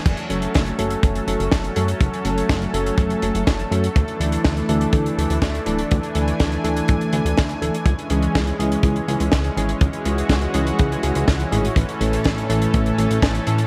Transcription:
0.05 F#1 F#3 A3 C#4 A4, kick, closed hi-hat, crash
0.17 closed hi-hat
0.30 F#1 F#3 A3 C#4 A4, closed hi-hat
0.42 closed hi-hat
0.54 F#1, kick, snare, closed hi-hat
0.66 closed hi-hat
0.79 F#1 F#3 A3 C#4 A4, closed hi-hat
0.90 closed hi-hat
1.03 F#1, kick, closed hi-hat
1.15 closed hi-hat
1.27 F#1 F#3 A3 C#4 A4, closed hi-hat
1.40 F#1, closed hi-hat
1.51 F#1, kick, snare, closed hi-hat
1.64 closed hi-hat
1.76 F#2 F#3 A3 C#4 A4, closed hi-hat
1.88 closed hi-hat
2.00 F#1, kick, closed hi-hat
2.14 closed hi-hat
2.25 F#1 F#3 A3 C#4 A4, closed hi-hat
2.38 closed hi-hat
2.49 F#1, kick, snare, closed hi-hat
2.62 closed hi-hat
2.74 F#1 F#3 A3 C#4 A4, closed hi-hat
2.86 closed hi-hat
2.98 F#1, kick, closed hi-hat
3.10 closed hi-hat
3.22 F#1 F#3 A3 C#4 A4, closed hi-hat
3.35 F#1, closed hi-hat
3.47 F#1, kick, snare, closed hi-hat
3.59 closed hi-hat
3.71 F#2 F#3 A3 C#4 A4, closed hi-hat
3.84 closed hi-hat
3.96 D2 E3 D4, kick, closed hi-hat
4.08 closed hi-hat
4.20 D2 E3 A3 D4 A4, closed hi-hat
4.32 closed hi-hat
4.45 D2, kick, snare, closed hi-hat
4.57 closed hi-hat
4.69 D2 E3 A3 D4 A4, closed hi-hat
4.81 closed hi-hat
4.93 D2, kick, closed hi-hat
5.06 closed hi-hat
5.18 D2 E3 A3 D4 A4, closed hi-hat
5.30 D2, closed hi-hat
5.42 D2, kick, snare, closed hi-hat
5.55 closed hi-hat
5.66 D1 E3 A3 D4 A4, closed hi-hat
5.79 closed hi-hat
5.91 D2 G#5, kick, closed hi-hat
6.03 closed hi-hat
6.15 D2 E3 A3 D4 A4, closed hi-hat
6.28 closed hi-hat
6.40 D2, kick, snare, closed hi-hat
6.52 closed hi-hat
6.64 D2 E3 A3 D4 A4, closed hi-hat
6.77 closed hi-hat
6.88 D1, kick, closed hi-hat
7.01 closed hi-hat
7.13 D2 E3 A3 D4 A4, closed hi-hat
7.25 D2, closed hi-hat
7.37 D2, kick, snare, closed hi-hat
7.49 closed hi-hat
7.62 D1 E3 A3 D4 A4, closed hi-hat
7.74 closed hi-hat
7.86 C#2 E3 G#3 C#4, kick, closed hi-hat
7.99 closed hi-hat
8.10 C#2 E3 G#3 C#4 G#4, closed hi-hat
8.22 closed hi-hat
8.35 C#2, kick, snare, closed hi-hat
8.47 closed hi-hat
8.59 C#2 E3 G#3 C#4 G#4, closed hi-hat
8.72 closed hi-hat
8.83 C#2, kick, closed hi-hat
8.96 closed hi-hat
9.08 C#2 E3 G#3 C#4 G#4, closed hi-hat
9.20 C#2, closed hi-hat
9.32 C#2, kick, snare, closed hi-hat
9.44 closed hi-hat
9.57 G#1 E3 G#3 C#4 G#4, closed hi-hat
9.69 closed hi-hat
9.81 C#2 F#4, kick, closed hi-hat
9.93 closed hi-hat
10.05 C#2 E3 G#3 C#4 G#4, closed hi-hat
10.18 closed hi-hat
10.29 C#2, kick, snare, closed hi-hat
10.41 closed hi-hat
10.54 C#2 E3 G#3 C#4 G#4, closed hi-hat
10.67 closed hi-hat
10.79 C#2, kick, closed hi-hat
10.92 closed hi-hat
11.03 C#2 E3 G#3 C#4 G#4, closed hi-hat
11.15 C#2, closed hi-hat
11.28 C#2, kick, snare, closed hi-hat
11.40 closed hi-hat
11.52 G#1 A2 E3 G#3 C#4 G#4, closed hi-hat
11.65 closed hi-hat
11.76 A1 A3 A4, kick, closed hi-hat
11.89 closed hi-hat
12.01 A1 A2 E3 A3 C#4 A4, closed hi-hat
12.13 closed hi-hat
12.24 A1, kick, snare, closed hi-hat
12.38 closed hi-hat
12.50 A1 A2 E3 A3 C#4 A4, closed hi-hat
12.62 closed hi-hat
12.74 A1, kick, closed hi-hat
12.86 closed hi-hat
12.98 A1 A2 E3 A3 C#4 A4, closed hi-hat
13.11 A1, closed hi-hat
13.22 A1, kick, snare, closed hi-hat
13.35 closed hi-hat
13.47 A2 E3 A3 C#4 A4, closed hi-hat
13.58 closed hi-hat

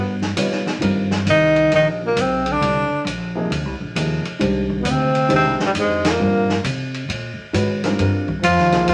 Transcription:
Already playing: G2 B2 B3
0.22 snare
0.36 B2 G3 B3 D#4 F4 C#5, hi-hat pedal, ride
0.52 snare
0.66 snare
0.81 G2 D#3 G3 C4 F4 A#4, ride
1.11 snare
1.26 C2 D#3 D#4, hi-hat pedal, ride
1.56 ride
1.72 A#1 D#3 D#4, ride
2.03 A#2 A#3
2.16 B1 C3, hi-hat pedal, ride
2.21 C4
2.46 D3, ride
2.53 D4
2.61 C2, ride
2.90 muted upright bass stroke
3.05 A#1, hi-hat pedal, ride
3.35 C3 F3 A#3 D#4 G#4
3.50 D2, ride
3.65 C2
3.80 A#1
3.95 D#2 C3 F3 A#3 D#4 G#4, hi-hat pedal, ride
4.25 muted upright bass stroke, ride
4.39 C2 D#3 G#3 D4 G4 C5, ride
4.70 kick
4.80 B2 B3
4.85 D2 C3, hi-hat pedal, ride
4.91 C4
5.15 ride
5.29 D#2 C3 D#3 G#3 D4 G4 C5, ride
5.36 C4
5.45 C2
5.59 A#1 G2, snare
5.66 G3
5.75 F2 G#2, hi-hat pedal, ride
5.81 G#3
6.05 A#2, snare, ride
6.10 A#3
6.19 G2 D3 G3 C4 F4 A#4
6.49 snare
6.64 C3, hi-hat pedal, ride
6.94 ride
7.09 A#2, ride
7.38 muted upright bass stroke
7.53 G#2 D#3 G#3 C#4 F#4 B4, hi-hat pedal, ride
7.84 D3 G3 C4 F4 A#4, snare, ride
7.99 G2 D3 G3 C4 F4 A#4, ride
8.28 kick
8.42 F2 F3 F4, hi-hat pedal, ride
8.57 D#2, snare
8.72 C2 C3 F3 A#3 D#4 G#4, snare, ride
8.85 D#2 F3, ride
8.89 F4

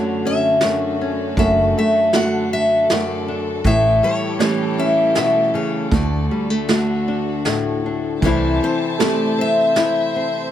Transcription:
Already playing: F#2 D3 A3 C#4 D4 F#4 A4 C#5
0.25 C#4 E5
0.60 F#2 A3, snare, closed hi-hat
1.01 C#4
1.37 F#1 F#2 A3 E5, kick, closed hi-hat
1.78 A3 E5
2.13 D3 A3 F#4 F#5, snare, closed hi-hat
2.53 D4 E5
2.89 F#2 A3 D5, snare, closed hi-hat
3.28 D4
3.62 A1 A2 E3 A3 G4, kick, closed hi-hat
3.67 E5
4.03 G3 C#5
4.39 E3 A3 C#4 G4, snare, closed hi-hat
4.78 C#4 E5
5.15 B2 E5, snare, closed hi-hat
5.54 C#3 C#5
5.90 D2 D3 A3 F#4, kick, closed hi-hat
5.94 D5
6.31 G3
6.50 A3
6.68 D3 A3 F#4, snare, closed hi-hat
7.08 D4
7.45 A2 A3, snare, closed hi-hat
7.86 D4
8.21 C2 C3 E3 C5 E5 A5, kick, closed hi-hat
8.25 A3 C4 E4 D5
8.63 C4 C5
8.98 A3 C4 G4 D5, snare, closed hi-hat
9.38 C4 E5
9.75 E4, snare, closed hi-hat
10.16 C4

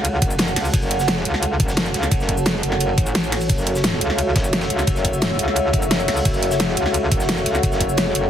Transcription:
Already playing: C#2 F#4 A4 C#5 F#5 A5
0.05 closed hi-hat, ride, shaker
0.22 F#1, kick, closed hi-hat, ride
0.30 ride, shaker
0.38 snare, closed hi-hat, ride
0.48 ride, shaker
0.56 C#2, snare, closed hi-hat, open hi-hat
0.65 ride, shaker
0.74 F#1, kick, closed hi-hat, ride, shaker
0.82 shaker
0.91 closed hi-hat, ride
0.99 snare, shaker
1.08 snare, closed hi-hat, ride, shaker
1.17 snare
1.25 C#2, closed hi-hat, ride
1.33 snare
1.43 closed hi-hat, ride, shaker
1.60 F#1, kick, closed hi-hat, ride
1.68 snare, shaker
1.77 snare, closed hi-hat, ride
1.86 snare, shaker
1.94 C#2, snare, closed hi-hat, ride
2.03 snare, shaker
2.12 F#1, kick, closed hi-hat, ride, shaker
2.20 snare, shaker
2.29 kick, closed hi-hat, ride
2.37 shaker
2.46 snare, closed hi-hat, ride, shaker
2.55 snare
2.63 F#1, closed hi-hat, ride
2.72 snare
2.81 closed hi-hat, ride, shaker
2.98 A1, kick, closed hi-hat, ride, shaker
3.06 ride, shaker
3.15 snare, closed hi-hat, ride
3.24 ride, shaker
3.32 snare, closed hi-hat, open hi-hat
3.41 ride, shaker
3.49 F#1 E5, kick, closed hi-hat, ride, shaker
3.58 shaker
3.67 closed hi-hat, ride
3.75 snare, shaker
3.84 snare, closed hi-hat, ride, shaker
3.93 snare
3.98 C#2 F#5, closed hi-hat, ride
4.09 snare
4.18 closed hi-hat, ride, shaker
4.36 F#1, kick, snare, closed hi-hat, ride
4.44 shaker
4.53 snare, closed hi-hat, ride
4.61 snare, ride, shaker
4.70 C#2, closed hi-hat
4.79 snare, ride, shaker
4.87 F#1, kick, closed hi-hat, ride, shaker
4.96 snare, shaker
5.05 kick, closed hi-hat, ride
5.13 shaker
5.22 snare, closed hi-hat, ride, shaker
5.31 snare
5.39 C#2, closed hi-hat, ride
5.48 snare
5.56 closed hi-hat, ride, shaker
5.73 F#1, kick, closed hi-hat, ride
5.82 ride, shaker
5.91 snare, closed hi-hat, ride
5.99 ride, shaker
6.08 C#2, snare, closed hi-hat, open hi-hat
6.17 ride, shaker
6.25 F#1, kick, closed hi-hat, ride, shaker
6.34 shaker
6.43 closed hi-hat, ride
6.51 snare, shaker
6.60 snare, closed hi-hat, ride, shaker
6.68 snare
6.77 C#2, closed hi-hat, ride
6.86 snare
6.94 closed hi-hat, ride, shaker
7.12 F#1, kick, closed hi-hat, ride
7.20 snare, shaker
7.29 snare, closed hi-hat, ride
7.37 snare, shaker
7.45 C#2, snare, closed hi-hat, ride
7.55 snare, shaker
7.63 F#1, kick, closed hi-hat, ride, shaker
7.72 snare, shaker
7.81 kick, closed hi-hat, ride
7.89 shaker
7.97 snare, closed hi-hat, ride, shaker
8.06 snare
8.15 F#1, closed hi-hat, ride

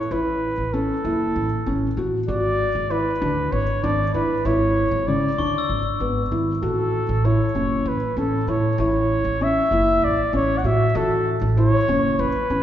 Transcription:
Already playing: C#5
0.11 A1 E4 B4
0.58 A1
0.74 C#4 A4
1.05 F#1 E4
1.36 A1
1.66 A1 C#4
1.97 A1 F#4
2.28 G#1 F#4 D5
2.75 G#1
2.90 E4 B4
3.21 D2 D4
3.52 G#1 C#5
3.84 G#1 D4 D5
4.14 G#2 E4 B4
4.45 G#1 E4 C#5
4.91 G#1
5.08 C#3 D5
5.38 D2 D4 C#6
5.58 E6
5.69 G#1
6.00 G#1 B3
6.31 G#1 E4
6.62 A1 F#4 A4
7.09 A1
7.25 E4 C#5
7.55 F#1 C#4
7.86 A1 B4
8.16 A1 C#4 A4
8.47 A2 E4 C#5
8.78 A1 E4 C#5
9.25 A1
9.41 C#4 E5
9.71 F#1 E4
10.02 A1 D5
10.33 A1 C#4 C#5
10.58 F#5
10.64 A2 F#4 E5
10.95 A1 F#4 A4
11.41 A1
11.57 E4 C#5
11.88 F#1 C#4
12.19 A1 B4
12.50 A1 C#4

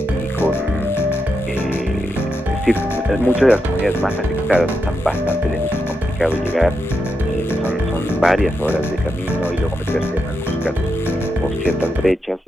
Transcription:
0.09 C2 C5, bombo low, bombo rim, cowbell, long guiro
0.37 C4 E4 G4 D5, bombo rim, high conga, short guiro
0.53 E5, bombo rim, short guiro
0.68 G2, bombo low, bombo rim, cowbell, long guiro
0.82 D5
0.96 C2 C4 E4 G4 D5, bombo rim, high conga, short guiro
1.12 bombo rim, short guiro
1.27 C2 C5, bombo low, bombo rim, cowbell, long guiro
1.56 C4 E4 A4, bombo rim, high conga, short guiro
1.72 bombo rim, high conga, short guiro
1.87 G2, bombo low, bombo rim, cowbell, long guiro
2.16 D2 C4 E4 G4 C5, bombo rim, high conga, low conga, low timbale, short guiro
2.31 bombo rim, short guiro
2.46 G1 G5, bombo low, bombo rim, cowbell, long guiro
2.75 B3 D4 G4 G5, bombo rim, high conga, short guiro
2.90 E5, bombo rim, short guiro
3.05 D2, bombo low, bombo rim, cowbell, long guiro
3.21 D5
3.35 G1 B3 D4 F#4 B4, bombo rim, high conga, low timbale, short guiro
3.50 bombo rim, short guiro
3.64 G1 A4, bombo low, bombo rim, cowbell, high timbale, long guiro
3.79 high timbale
3.94 B3 D4 G4, bombo rim, high conga, short guiro
4.09 G4, bombo rim, high conga, short guiro
4.24 D2 A4, bombo low, bombo rim, cowbell, low timbale, long guiro
4.38 low timbale
4.53 G1 B3 D4 F#4 G4, bombo rim, high conga, low conga, low timbale, short guiro
4.68 bombo rim, low timbale, short guiro
4.83 G1, bombo low, bombo rim, cowbell, long guiro
4.97 B4
5.12 B3 D4 G4 D5, bombo rim, high conga, short guiro
5.26 D5, bombo rim, high conga, short guiro
5.42 D2 E5, bombo low, bombo rim, cowbell, long guiro
5.56 D5
5.72 D2 B3 D4 G4, bombo rim, high conga, low timbale, short guiro
5.87 bombo rim, short guiro
6.01 G1, bombo low, bombo rim, cowbell, long guiro
6.30 B3 D4 G4, bombo rim, high conga, short guiro
6.45 bombo rim, short guiro
6.60 D2 B4, bombo low, bombo rim, cowbell, long guiro
6.77 G4
6.90 C2 B3 D4 E4 A4, bombo low, bombo rim, high conga, low conga, short guiro
7.05 B4, bombo rim, short guiro
7.19 D2 A4, bombo low, bombo rim, cowbell, long guiro
7.34 E4
7.49 A3 D4 F#4 B4, bombo rim, high conga, short guiro
7.64 A4, bombo rim, high conga, short guiro
7.79 A1 E4, bombo low, bombo rim, cowbell, long guiro
7.96 D4
8.08 A1 A3 D4 F#4, bombo rim, high conga, short guiro
8.23 bombo rim, short guiro
8.38 D2, bombo low, bombo rim, cowbell, long guiro
8.68 A3 D4 F#4, bombo rim, high conga, short guiro
8.83 bombo rim, high conga, low conga, short guiro
8.98 A1, bombo low, bombo rim, cowbell, long guiro
9.27 A1 A3 D4 A4, bombo rim, high conga, low conga, short guiro
9.43 bombo rim, short guiro
9.57 G1, bombo low, bombo rim, cowbell, long guiro
9.87 B3 D4 G4, bombo rim, high conga, short guiro
10.02 bombo rim, high conga, short guiro
10.17 D2 B4, bombo low, bombo rim, cowbell, long guiro
10.31 G4
10.46 D2 B3 D4 E4 G4, bombo rim, high conga, short guiro
10.61 B4, bombo rim, short guiro
10.75 G1 A4, bombo low, bombo rim, cowbell, long guiro
10.93 E4
11.06 B3 D4 E4 B4, bombo rim, high conga, short guiro
11.20 A4, bombo rim, low conga, short guiro
11.36 D2 E4, bombo low, bombo rim, cowbell, long guiro
11.52 G4
11.65 D2 B3 D4 A4, bombo rim, high conga, low conga, short guiro
11.80 bombo rim, short guiro
11.95 D2, bombo low, bombo rim, cowbell, long guiro

